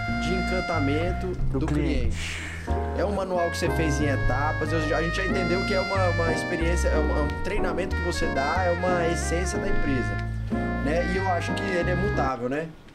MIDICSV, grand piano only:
0, 0, Header, 1, 2, 480
1, 0, Start_track
1, 0, Tempo, 652174
1, 54, Time_signature, 4, 2, 24, 8
1, 9040, End_track
2, 0, Start_track
2, 0, Title_t, "Grand piano"
2, 0, Program_c, 0, 0
2, 1966, Note_on_c, 0, 58, 69
2, 1973, Note_on_c, 0, 61, 66
2, 1980, Note_on_c, 0, 65, 65
2, 1986, Note_on_c, 0, 67, 62
2, 2033, Note_on_c, 0, 68, 76
2, 2036, Note_off_c, 0, 67, 0
2, 2650, Note_off_c, 0, 58, 0
2, 2653, Note_off_c, 0, 61, 0
2, 2657, Note_off_c, 0, 65, 0
2, 2683, Note_off_c, 0, 68, 0
2, 2686, Note_on_c, 0, 48, 84
2, 2694, Note_on_c, 0, 63, 76
2, 2699, Note_on_c, 0, 65, 75
2, 2705, Note_on_c, 0, 68, 92
2, 3553, Note_off_c, 0, 48, 0
2, 3557, Note_off_c, 0, 63, 0
2, 3560, Note_off_c, 0, 65, 0
2, 3562, Note_off_c, 0, 68, 0
2, 3885, Note_on_c, 0, 60, 65
2, 3891, Note_on_c, 0, 61, 60
2, 3898, Note_on_c, 0, 65, 58
2, 3903, Note_on_c, 0, 68, 68
2, 4370, Note_off_c, 0, 60, 0
2, 4373, Note_off_c, 0, 61, 0
2, 4376, Note_off_c, 0, 65, 0
2, 4379, Note_off_c, 0, 68, 0
2, 4607, Note_on_c, 0, 58, 79
2, 4613, Note_on_c, 0, 60, 66
2, 4619, Note_on_c, 0, 63, 68
2, 4624, Note_on_c, 0, 67, 83
2, 4961, Note_off_c, 0, 58, 0
2, 4964, Note_off_c, 0, 60, 0
2, 4967, Note_off_c, 0, 63, 0
2, 4970, Note_off_c, 0, 67, 0
2, 5085, Note_on_c, 0, 56, 66
2, 5091, Note_on_c, 0, 59, 55
2, 5098, Note_on_c, 0, 62, 58
2, 5104, Note_on_c, 0, 66, 70
2, 5385, Note_off_c, 0, 56, 0
2, 5388, Note_off_c, 0, 59, 0
2, 5391, Note_off_c, 0, 62, 0
2, 5395, Note_off_c, 0, 66, 0
2, 5566, Note_on_c, 0, 56, 73
2, 5571, Note_on_c, 0, 59, 68
2, 5578, Note_on_c, 0, 62, 68
2, 5582, Note_on_c, 0, 66, 85
2, 5810, Note_off_c, 0, 56, 0
2, 5813, Note_off_c, 0, 59, 0
2, 5816, Note_off_c, 0, 62, 0
2, 5819, Note_off_c, 0, 66, 0
2, 6044, Note_on_c, 0, 56, 64
2, 6051, Note_on_c, 0, 58, 59
2, 6056, Note_on_c, 0, 61, 54
2, 6064, Note_on_c, 0, 65, 69
2, 6345, Note_off_c, 0, 56, 0
2, 6348, Note_off_c, 0, 58, 0
2, 6350, Note_off_c, 0, 61, 0
2, 6355, Note_off_c, 0, 65, 0
2, 6526, Note_on_c, 0, 56, 75
2, 6532, Note_on_c, 0, 60, 69
2, 6539, Note_on_c, 0, 63, 67
2, 6545, Note_on_c, 0, 65, 85
2, 6961, Note_off_c, 0, 56, 0
2, 6965, Note_off_c, 0, 60, 0
2, 6968, Note_off_c, 0, 63, 0
2, 6971, Note_off_c, 0, 65, 0
2, 7006, Note_on_c, 0, 56, 66
2, 7013, Note_on_c, 0, 60, 55
2, 7019, Note_on_c, 0, 63, 60
2, 7025, Note_on_c, 0, 68, 75
2, 7189, Note_off_c, 0, 56, 0
2, 7193, Note_off_c, 0, 60, 0
2, 7196, Note_off_c, 0, 63, 0
2, 7198, Note_off_c, 0, 68, 0
2, 7729, Note_on_c, 0, 56, 59
2, 7734, Note_on_c, 0, 60, 55
2, 7741, Note_on_c, 0, 61, 56
2, 7746, Note_on_c, 0, 65, 61
2, 8212, Note_off_c, 0, 56, 0
2, 8215, Note_off_c, 0, 60, 0
2, 8218, Note_off_c, 0, 61, 0
2, 8220, Note_off_c, 0, 65, 0
2, 8445, Note_on_c, 0, 58, 76
2, 8452, Note_on_c, 0, 60, 69
2, 8457, Note_on_c, 0, 63, 70
2, 8464, Note_on_c, 0, 55, 81
2, 8923, Note_on_c, 0, 56, 61
2, 8930, Note_on_c, 0, 59, 56
2, 8936, Note_on_c, 0, 62, 57
2, 8942, Note_on_c, 0, 66, 67
2, 9040, Note_off_c, 0, 55, 0
2, 9040, Note_off_c, 0, 56, 0
2, 9040, Note_off_c, 0, 58, 0
2, 9040, Note_off_c, 0, 59, 0
2, 9040, Note_off_c, 0, 60, 0
2, 9040, Note_off_c, 0, 62, 0
2, 9040, Note_off_c, 0, 63, 0
2, 9040, Note_off_c, 0, 66, 0
2, 9040, End_track
0, 0, End_of_file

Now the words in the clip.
de encantamento do, Do cliente. cliente. É um manual que você fez em etapas. eu a gente já entendeu que é uma, uma experiência, é um, é um treinamento que você dá, é uma essência da empresa. Né? E eu acho que ele é mutável, né?